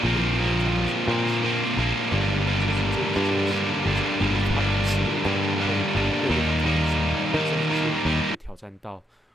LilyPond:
<<
  \new Staff \with { instrumentName = "Distorted electric guitar" } { \clef bass \time 6/8 \key g \minor \tempo 4. = 57 <bes, f bes c'>8 <bes, f bes c'>4 <bes, f bes c'>8 <bes, f bes c'>8 <bes, f bes c'>8 | <g, d g bes d'>8 <g, d g bes d'>4 <g, d g bes d'>8 <g, d g bes d'>8 <g, d g bes d'>8 | <g, d g bes d'>8 <g, d g bes d'>4 <g, d g bes d'>8 <g, d g bes d'>8 <g, d g bes d'>8 | <ees g bes ees'>8 <ees g bes ees'>4 <ees g bes ees'>8 <ees g bes ees'>8 <ees g bes ees'>8 | }
  \new Staff \with { instrumentName = "Picked electric bass" } { \clef bass \time 6/8 \key g \minor bes,,4. bes,4 bes,,16 r16 | g,,4. g,4 g,,16 r16 | g,,4. g,4 g,,16 r16 | ees,4. ees4 ees,16 r16 | }
>>